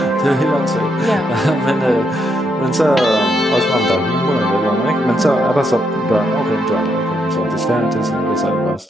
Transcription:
0.00 2.94 E3 medium
0.00 2.94 G3 medium
0.00 5.87 C4 medium
0.00 2.94 C5 medium
0.06 2.95 A4 medium
2.98 5.88 F3 medium
2.98 8.78 A3 medium
2.98 5.88 G4 medium
2.98 3.93 A4 loud
2.98 8.78 C5 medium
5.91 7.36 E3 medium
5.91 8.78 C4 medium
5.91 7.36 A4 medium
7.37 8.78 D#3 medium
7.37 8.78 F4 medium

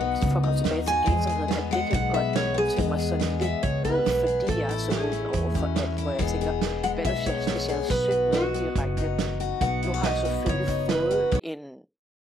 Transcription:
0.00 0.16 B1 medium
0.00 0.17 D#3 medium
0.00 1.06 B3 medium
0.00 0.42 D#4 medium
0.00 0.85 F#4 medium
0.00 0.41 F#5 loud
0.21 0.59 C#2 medium
0.21 0.60 F#2 medium
0.21 kick loud
0.21 closed hi-hat medium
0.43 1.05 D#4 medium
0.64 1.01 D#2 medium
0.64 1.03 D#3 medium
0.64 snare loud
0.64 closed hi-hat medium
0.86 1.05 F#4 medium
0.86 1.70 G#5 loud
1.06 1.45 E2 medium
1.06 1.82 E2 loud
1.06 1.70 G#3 medium
1.06 kick loud
1.06 closed hi-hat medium
1.27 2.75 G#4 medium
1.27 closed hi-hat medium
1.48 1.87 E3 medium
1.48 2.12 B3 medium
1.48 snare loud
1.48 closed hi-hat medium
1.71 2.75 G#3 medium
1.71 1.93 F#5 loud
1.91 2.68 B1 medium
1.91 2.30 B2 medium
1.91 2.14 F#5 medium
1.91 kick loud
1.91 closed hi-hat medium
2.14 2.53 B3 medium
2.14 2.35 E5 medium
2.33 2.73 E3 medium
2.33 2.56 C#5 loud
2.33 snare loud
2.33 closed hi-hat medium
2.54 3.19 B3 medium
2.54 2.78 G#4 loud
2.76 3.16 E2 medium
2.76 3.53 E2 medium
2.76 3.40 G#3 medium
2.76 kick loud
2.76 closed hi-hat medium
2.98 4.25 G#4 medium
2.98 closed hi-hat soft
3.20 3.59 E3 medium
3.20 3.84 B3 soft
3.20 snare medium
3.20 closed hi-hat medium
3.41 4.46 G#3 medium
3.41 3.64 E5 medium
3.41 closed hi-hat medium
3.63 4.00 C#2 medium
3.63 4.02 B2 medium
3.63 3.83 C#5 medium
3.63 kick medium
3.63 closed hi-hat medium
3.85 4.49 B3 medium
3.85 4.48 B4 medium
3.85 kick medium
3.85 closed hi-hat medium
4.06 4.42 B1 medium
4.06 4.44 E3 medium
4.06 snare loud
4.06 closed hi-hat medium
4.27 4.46 G#4 medium
4.27 closed hi-hat medium
4.47 5.23 A1 medium
4.47 4.86 A2 medium
4.47 5.10 A3 medium
4.47 4.88 A4 medium
4.47 kick loud
4.47 closed hi-hat medium
4.69 5.97 E4 medium
4.69 closed hi-hat medium
4.90 5.29 E3 medium
4.90 5.54 C#4 medium
4.90 5.63 G#4 medium
4.90 snare loud
4.90 closed hi-hat medium
5.12 6.17 A3 medium
5.12 closed hi-hat medium
5.33 5.72 E2 medium
5.33 6.09 E2 medium
5.33 kick loud
5.33 closed hi-hat medium
5.55 6.17 C#4 medium
5.55 kick medium
5.55 closed hi-hat medium
5.63 5.94 F#4 medium
5.76 6.15 E3 medium
5.76 snare loud
5.76 closed hi-hat medium
5.98 6.19 E4 medium
5.98 closed hi-hat medium
6.19 6.94 E1 medium
6.19 6.58 E2 medium
6.19 6.62 E3 medium
6.19 6.83 G#3 medium
6.19 6.63 B3 medium
6.19 6.40 G#4 medium
6.19 kick loud
6.19 closed hi-hat medium
6.41 7.68 G#4 medium
6.41 closed hi-hat medium
6.62 7.01 E3 medium
6.62 7.26 B3 medium
6.62 snare loud
6.62 closed hi-hat medium
6.83 7.88 G#3 medium
6.83 6.89 F#5 loud
6.83 closed hi-hat medium
7.04 7.80 B1 medium
7.04 7.44 B2 medium
7.04 7.27 E5 loud
7.04 kick medium
7.04 closed hi-hat medium
7.26 7.90 B3 medium
7.26 7.87 C#5 medium
7.26 kick medium
7.26 closed hi-hat medium
7.47 7.86 E3 medium
7.47 snare loud
7.47 closed hi-hat medium
7.68 7.88 G#4 medium
7.68 closed hi-hat medium
7.88 8.65 B1 medium
7.88 8.28 B2 medium
7.88 8.54 B3 medium
7.88 8.35 B4 medium
7.88 kick loud
7.88 closed hi-hat medium
8.11 9.40 F#4 medium
8.11 closed hi-hat soft
8.32 8.71 D#3 medium
8.32 8.97 D#4 medium
8.32 9.37 F#4 medium
8.32 snare loud
8.32 closed hi-hat medium
8.54 9.62 B3 medium
8.54 closed hi-hat medium
8.75 9.51 F#1 medium
8.75 9.14 F#2 medium
8.75 kick loud
8.75 closed hi-hat medium
8.97 9.86 D#4 medium
8.97 kick medium
8.97 closed hi-hat medium
9.19 9.57 D#3 medium
9.19 snare loud
9.19 closed hi-hat medium
9.40 9.82 F#4 medium
9.40 closed hi-hat medium
9.61 10.36 B1 medium
9.61 10.00 B2 medium
9.61 10.25 B3 medium
9.61 10.03 F#5 medium
9.61 kick loud
9.61 closed hi-hat medium
9.82 9.94 E4 medium
9.82 closed hi-hat medium
9.94 11.10 F#4 soft
10.03 10.42 D#3 medium
10.03 10.67 D#4 medium
10.03 10.48 D#5 medium
10.03 snare loud
10.03 closed hi-hat medium
10.25 11.32 B3 medium
10.25 closed hi-hat medium
10.46 11.22 F#1 medium
10.46 10.85 F#2 medium
10.46 10.88 C#5 medium
10.46 kick loud
10.46 closed hi-hat medium
10.68 11.30 D#4 medium
10.68 kick medium
10.68 closed hi-hat medium
10.89 11.28 D#3 medium
10.89 11.34 B4 medium
10.89 snare loud
10.89 closed hi-hat medium
11.10 11.30 F#4 medium
11.10 closed hi-hat medium
11.31 11.40 B1 medium
11.31 11.40 B2 medium
11.31 11.40 B3 medium
11.31 11.40 D#5 medium
11.31 kick loud
11.31 closed hi-hat medium

